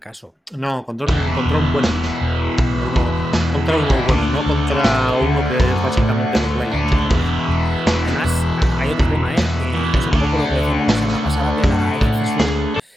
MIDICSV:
0, 0, Header, 1, 6, 480
1, 0, Start_track
1, 0, Tempo, 752823
1, 694, Time_signature, 4, 2, 24, 8
1, 8159, End_track
2, 0, Start_track
2, 0, Title_t, "Electric slide guitar"
2, 0, Program_c, 0, 29
2, 7903, Note_on_c, 0, 68, 65
2, 8121, Note_off_c, 0, 68, 0
2, 8136, Note_on_c, 0, 69, 65
2, 8159, Note_off_c, 0, 69, 0
2, 8159, End_track
3, 0, Start_track
3, 0, Title_t, "Tonewheel organ"
3, 0, Program_c, 1, 16
3, 691, Note_on_c, 1, 56, 54
3, 693, Note_on_c, 1, 76, 60
3, 695, Note_on_c, 1, 64, 49
3, 697, Note_on_c, 1, 71, 49
3, 2588, Note_off_c, 1, 56, 0
3, 2589, Note_off_c, 1, 76, 0
3, 2590, Note_off_c, 1, 64, 0
3, 2591, Note_off_c, 1, 71, 0
3, 2595, Note_on_c, 1, 62, 49
3, 2595, Note_on_c, 1, 78, 62
3, 2598, Note_on_c, 1, 73, 51
3, 2599, Note_on_c, 1, 57, 55
3, 4504, Note_off_c, 1, 62, 0
3, 4504, Note_off_c, 1, 78, 0
3, 4505, Note_off_c, 1, 73, 0
3, 4506, Note_off_c, 1, 57, 0
3, 4520, Note_on_c, 1, 56, 58
3, 4521, Note_on_c, 1, 71, 52
3, 4521, Note_on_c, 1, 76, 61
3, 4523, Note_on_c, 1, 64, 52
3, 6430, Note_off_c, 1, 56, 0
3, 6430, Note_off_c, 1, 71, 0
3, 6430, Note_off_c, 1, 76, 0
3, 6431, Note_off_c, 1, 64, 0
3, 6462, Note_on_c, 1, 78, 64
3, 6464, Note_on_c, 1, 73, 51
3, 6465, Note_on_c, 1, 57, 58
3, 6466, Note_on_c, 1, 62, 52
3, 8159, Note_off_c, 1, 57, 0
3, 8159, Note_off_c, 1, 62, 0
3, 8159, Note_off_c, 1, 73, 0
3, 8159, Note_off_c, 1, 78, 0
3, 8159, End_track
4, 0, Start_track
4, 0, Title_t, "Distorted electric guitar"
4, 0, Program_c, 2, 30
4, 679, Note_on_c, 2, 40, 67
4, 692, Note_on_c, 2, 47, 71
4, 703, Note_on_c, 2, 52, 78
4, 2347, Note_off_c, 2, 40, 0
4, 2351, Note_off_c, 2, 52, 0
4, 2354, Note_off_c, 2, 47, 0
4, 2359, Note_on_c, 2, 52, 66
4, 2375, Note_on_c, 2, 47, 61
4, 2382, Note_on_c, 2, 40, 54
4, 2589, Note_off_c, 2, 52, 0
4, 2597, Note_off_c, 2, 47, 0
4, 2601, Note_off_c, 2, 40, 0
4, 2605, Note_on_c, 2, 50, 71
4, 2617, Note_on_c, 2, 57, 74
4, 2627, Note_on_c, 2, 62, 78
4, 4274, Note_off_c, 2, 50, 0
4, 4274, Note_off_c, 2, 62, 0
4, 4280, Note_off_c, 2, 57, 0
4, 4281, Note_on_c, 2, 62, 68
4, 4291, Note_on_c, 2, 57, 60
4, 4304, Note_on_c, 2, 50, 61
4, 4511, Note_off_c, 2, 62, 0
4, 4516, Note_off_c, 2, 57, 0
4, 4523, Note_off_c, 2, 50, 0
4, 4526, Note_on_c, 2, 40, 81
4, 4538, Note_on_c, 2, 47, 78
4, 4553, Note_on_c, 2, 52, 82
4, 6196, Note_off_c, 2, 52, 0
4, 6197, Note_off_c, 2, 40, 0
4, 6203, Note_off_c, 2, 47, 0
4, 6204, Note_on_c, 2, 52, 68
4, 6216, Note_on_c, 2, 47, 66
4, 6229, Note_on_c, 2, 40, 54
4, 6435, Note_off_c, 2, 52, 0
4, 6441, Note_off_c, 2, 47, 0
4, 6446, Note_on_c, 2, 50, 73
4, 6447, Note_off_c, 2, 40, 0
4, 6457, Note_on_c, 2, 57, 77
4, 6470, Note_on_c, 2, 62, 82
4, 8115, Note_off_c, 2, 50, 0
4, 8116, Note_off_c, 2, 62, 0
4, 8120, Note_off_c, 2, 57, 0
4, 8124, Note_on_c, 2, 62, 65
4, 8159, Note_off_c, 2, 62, 0
4, 8159, End_track
5, 0, Start_track
5, 0, Title_t, "Picked electric bass"
5, 0, Program_c, 3, 34
5, 691, Note_on_c, 3, 28, 69
5, 857, Note_off_c, 3, 28, 0
5, 929, Note_on_c, 3, 28, 72
5, 1095, Note_off_c, 3, 28, 0
5, 1171, Note_on_c, 3, 28, 71
5, 1336, Note_off_c, 3, 28, 0
5, 1410, Note_on_c, 3, 28, 73
5, 1575, Note_off_c, 3, 28, 0
5, 1648, Note_on_c, 3, 35, 72
5, 1814, Note_off_c, 3, 35, 0
5, 1889, Note_on_c, 3, 28, 69
5, 2054, Note_off_c, 3, 28, 0
5, 2124, Note_on_c, 3, 40, 77
5, 2456, Note_off_c, 3, 40, 0
5, 2607, Note_on_c, 3, 38, 73
5, 2773, Note_off_c, 3, 38, 0
5, 2846, Note_on_c, 3, 38, 76
5, 3012, Note_off_c, 3, 38, 0
5, 3086, Note_on_c, 3, 33, 69
5, 3252, Note_off_c, 3, 33, 0
5, 3322, Note_on_c, 3, 38, 74
5, 3490, Note_off_c, 3, 38, 0
5, 3571, Note_on_c, 3, 42, 74
5, 3736, Note_off_c, 3, 42, 0
5, 3810, Note_on_c, 3, 45, 75
5, 3975, Note_off_c, 3, 45, 0
5, 4051, Note_on_c, 3, 38, 74
5, 4216, Note_off_c, 3, 38, 0
5, 4294, Note_on_c, 3, 38, 71
5, 4533, Note_on_c, 3, 28, 73
5, 4543, Note_off_c, 3, 38, 0
5, 4698, Note_off_c, 3, 28, 0
5, 4772, Note_on_c, 3, 28, 76
5, 4937, Note_off_c, 3, 28, 0
5, 5013, Note_on_c, 3, 28, 72
5, 5178, Note_off_c, 3, 28, 0
5, 5256, Note_on_c, 3, 28, 78
5, 5420, Note_off_c, 3, 28, 0
5, 5497, Note_on_c, 3, 35, 76
5, 5661, Note_off_c, 3, 35, 0
5, 5738, Note_on_c, 3, 28, 71
5, 5902, Note_off_c, 3, 28, 0
5, 5980, Note_on_c, 3, 40, 83
5, 6309, Note_off_c, 3, 40, 0
5, 6459, Note_on_c, 3, 38, 76
5, 6623, Note_off_c, 3, 38, 0
5, 6697, Note_on_c, 3, 38, 70
5, 6862, Note_off_c, 3, 38, 0
5, 6936, Note_on_c, 3, 33, 74
5, 7101, Note_off_c, 3, 33, 0
5, 7176, Note_on_c, 3, 38, 73
5, 7341, Note_off_c, 3, 38, 0
5, 7422, Note_on_c, 3, 42, 77
5, 7584, Note_off_c, 3, 42, 0
5, 7660, Note_on_c, 3, 45, 70
5, 7823, Note_off_c, 3, 45, 0
5, 7902, Note_on_c, 3, 38, 77
5, 8064, Note_off_c, 3, 38, 0
5, 8159, End_track
6, 0, Start_track
6, 0, Title_t, "Drums"
6, 690, Note_on_c, 9, 46, 43
6, 692, Note_on_c, 9, 36, 88
6, 754, Note_off_c, 9, 46, 0
6, 756, Note_off_c, 9, 36, 0
6, 1168, Note_on_c, 9, 46, 42
6, 1171, Note_on_c, 9, 38, 86
6, 1232, Note_off_c, 9, 46, 0
6, 1235, Note_off_c, 9, 38, 0
6, 1291, Note_on_c, 9, 38, 27
6, 1355, Note_off_c, 9, 38, 0
6, 1643, Note_on_c, 9, 46, 41
6, 1648, Note_on_c, 9, 36, 84
6, 1707, Note_off_c, 9, 46, 0
6, 1711, Note_off_c, 9, 36, 0
6, 1887, Note_on_c, 9, 36, 67
6, 1950, Note_off_c, 9, 36, 0
6, 2123, Note_on_c, 9, 46, 40
6, 2126, Note_on_c, 9, 38, 87
6, 2186, Note_off_c, 9, 46, 0
6, 2190, Note_off_c, 9, 38, 0
6, 2487, Note_on_c, 9, 36, 65
6, 2551, Note_off_c, 9, 36, 0
6, 2605, Note_on_c, 9, 46, 44
6, 2607, Note_on_c, 9, 36, 87
6, 2668, Note_off_c, 9, 46, 0
6, 2671, Note_off_c, 9, 36, 0
6, 3086, Note_on_c, 9, 46, 39
6, 3089, Note_on_c, 9, 38, 89
6, 3150, Note_off_c, 9, 46, 0
6, 3153, Note_off_c, 9, 38, 0
6, 3569, Note_on_c, 9, 36, 80
6, 3570, Note_on_c, 9, 46, 37
6, 3632, Note_off_c, 9, 36, 0
6, 3633, Note_off_c, 9, 46, 0
6, 3808, Note_on_c, 9, 36, 65
6, 3872, Note_off_c, 9, 36, 0
6, 4046, Note_on_c, 9, 46, 40
6, 4049, Note_on_c, 9, 38, 88
6, 4110, Note_off_c, 9, 46, 0
6, 4113, Note_off_c, 9, 38, 0
6, 4411, Note_on_c, 9, 36, 69
6, 4475, Note_off_c, 9, 36, 0
6, 4528, Note_on_c, 9, 46, 41
6, 4531, Note_on_c, 9, 36, 92
6, 4592, Note_off_c, 9, 46, 0
6, 4595, Note_off_c, 9, 36, 0
6, 5015, Note_on_c, 9, 46, 42
6, 5018, Note_on_c, 9, 38, 87
6, 5079, Note_off_c, 9, 46, 0
6, 5082, Note_off_c, 9, 38, 0
6, 5143, Note_on_c, 9, 38, 25
6, 5206, Note_off_c, 9, 38, 0
6, 5495, Note_on_c, 9, 36, 87
6, 5496, Note_on_c, 9, 46, 43
6, 5559, Note_off_c, 9, 36, 0
6, 5560, Note_off_c, 9, 46, 0
6, 5735, Note_on_c, 9, 36, 69
6, 5799, Note_off_c, 9, 36, 0
6, 5975, Note_on_c, 9, 46, 46
6, 5978, Note_on_c, 9, 38, 93
6, 6039, Note_off_c, 9, 46, 0
6, 6042, Note_off_c, 9, 38, 0
6, 6337, Note_on_c, 9, 36, 67
6, 6401, Note_off_c, 9, 36, 0
6, 6458, Note_on_c, 9, 36, 91
6, 6462, Note_on_c, 9, 46, 44
6, 6522, Note_off_c, 9, 36, 0
6, 6526, Note_off_c, 9, 46, 0
6, 6940, Note_on_c, 9, 46, 43
6, 6943, Note_on_c, 9, 38, 87
6, 7004, Note_off_c, 9, 46, 0
6, 7007, Note_off_c, 9, 38, 0
6, 7066, Note_on_c, 9, 38, 26
6, 7130, Note_off_c, 9, 38, 0
6, 7419, Note_on_c, 9, 36, 87
6, 7423, Note_on_c, 9, 46, 42
6, 7483, Note_off_c, 9, 36, 0
6, 7487, Note_off_c, 9, 46, 0
6, 7659, Note_on_c, 9, 36, 68
6, 7723, Note_off_c, 9, 36, 0
6, 7902, Note_on_c, 9, 46, 41
6, 7905, Note_on_c, 9, 38, 92
6, 7965, Note_off_c, 9, 46, 0
6, 7969, Note_off_c, 9, 38, 0
6, 8159, End_track
0, 0, End_of_file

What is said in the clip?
caso. No, contra un, contra un buen equipo. Contra uno, contra uno bueno, no contra uno que es básicamente los Lions otra vez. Además, hay otro tema, ¿eh? que es un poco lo que decíamos la semana pasada de la FC Sur,